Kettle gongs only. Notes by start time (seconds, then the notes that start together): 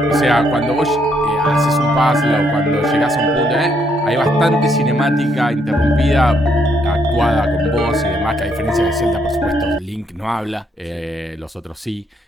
Already playing: D3
0.12 D4
0.79 D#4
1.47 D3
2.15 D#4
2.84 D4
3.56 D#4
4.26 D3
4.99 D#4
5.72 D4
5.77 D2
6.46 D#4
7.95 D#4
8.70 F4
9.44 D#4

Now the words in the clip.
O sea, cuando vos eh, haces un puzzle Claro. o cuando llegás a un punto, eh, hay bastante cinemática interrumpida, actuada con voz y demás, que a diferencia de Zelda, por supuesto, Link no habla, eh, los otros sí.